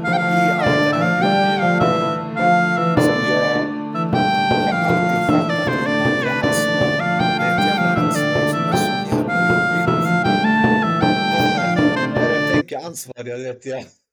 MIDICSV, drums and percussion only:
0, 0, Header, 1, 2, 480
1, 0, Start_track
1, 0, Key_signature, -1, "minor"
1, 0, Tempo, 385356
1, 817, Time_signature, 6, 3, 24, 8
1, 7534, Tempo, 381679
1, 15793, End_track
2, 0, Start_track
2, 0, Title_t, "Frame drum"
2, 91, Note_on_c, 9, 64, 58
2, 216, Note_off_c, 9, 64, 0
2, 825, Note_on_c, 9, 64, 94
2, 949, Note_off_c, 9, 64, 0
2, 1064, Note_on_c, 9, 64, 25
2, 1189, Note_off_c, 9, 64, 0
2, 1300, Note_on_c, 9, 64, 28
2, 1425, Note_off_c, 9, 64, 0
2, 1538, Note_on_c, 9, 64, 64
2, 1663, Note_off_c, 9, 64, 0
2, 2254, Note_on_c, 9, 64, 91
2, 2379, Note_off_c, 9, 64, 0
2, 2499, Note_on_c, 9, 64, 26
2, 2623, Note_off_c, 9, 64, 0
2, 2737, Note_on_c, 9, 64, 31
2, 2862, Note_off_c, 9, 64, 0
2, 2978, Note_on_c, 9, 64, 63
2, 3103, Note_off_c, 9, 64, 0
2, 3699, Note_on_c, 9, 64, 101
2, 3824, Note_off_c, 9, 64, 0
2, 4426, Note_on_c, 9, 64, 63
2, 4551, Note_off_c, 9, 64, 0
2, 5140, Note_on_c, 9, 64, 89
2, 5265, Note_off_c, 9, 64, 0
2, 5383, Note_on_c, 9, 64, 26
2, 5508, Note_off_c, 9, 64, 0
2, 5615, Note_on_c, 9, 64, 91
2, 5739, Note_off_c, 9, 64, 0
2, 6096, Note_on_c, 9, 64, 84
2, 6220, Note_off_c, 9, 64, 0
2, 6582, Note_on_c, 9, 64, 89
2, 6706, Note_off_c, 9, 64, 0
2, 6825, Note_on_c, 9, 64, 26
2, 6950, Note_off_c, 9, 64, 0
2, 7058, Note_on_c, 9, 64, 81
2, 7183, Note_off_c, 9, 64, 0
2, 7533, Note_on_c, 9, 64, 81
2, 7659, Note_off_c, 9, 64, 0
2, 8020, Note_on_c, 9, 64, 82
2, 8146, Note_off_c, 9, 64, 0
2, 8254, Note_on_c, 9, 64, 22
2, 8380, Note_off_c, 9, 64, 0
2, 8491, Note_on_c, 9, 64, 78
2, 8617, Note_off_c, 9, 64, 0
2, 8982, Note_on_c, 9, 64, 73
2, 9107, Note_off_c, 9, 64, 0
2, 9459, Note_on_c, 9, 64, 66
2, 9584, Note_off_c, 9, 64, 0
2, 9709, Note_on_c, 9, 64, 21
2, 9835, Note_off_c, 9, 64, 0
2, 9951, Note_on_c, 9, 64, 80
2, 10077, Note_off_c, 9, 64, 0
2, 10431, Note_on_c, 9, 64, 74
2, 10557, Note_off_c, 9, 64, 0
2, 10913, Note_on_c, 9, 64, 81
2, 11039, Note_off_c, 9, 64, 0
2, 11158, Note_on_c, 9, 64, 25
2, 11284, Note_off_c, 9, 64, 0
2, 11396, Note_on_c, 9, 64, 89
2, 11522, Note_off_c, 9, 64, 0
2, 11869, Note_on_c, 9, 64, 79
2, 11995, Note_off_c, 9, 64, 0
2, 12346, Note_on_c, 9, 64, 94
2, 12472, Note_off_c, 9, 64, 0
2, 12587, Note_on_c, 9, 64, 25
2, 12713, Note_off_c, 9, 64, 0
2, 12823, Note_on_c, 9, 64, 82
2, 12949, Note_off_c, 9, 64, 0
2, 13306, Note_on_c, 9, 64, 91
2, 13432, Note_off_c, 9, 64, 0
2, 13790, Note_on_c, 9, 64, 91
2, 13916, Note_off_c, 9, 64, 0
2, 14028, Note_on_c, 9, 64, 26
2, 14153, Note_off_c, 9, 64, 0
2, 14258, Note_on_c, 9, 64, 82
2, 14384, Note_off_c, 9, 64, 0
2, 14747, Note_on_c, 9, 64, 85
2, 14873, Note_off_c, 9, 64, 0
2, 15222, Note_on_c, 9, 64, 88
2, 15348, Note_off_c, 9, 64, 0
2, 15693, Note_on_c, 9, 64, 81
2, 15793, Note_off_c, 9, 64, 0
2, 15793, End_track
0, 0, End_of_file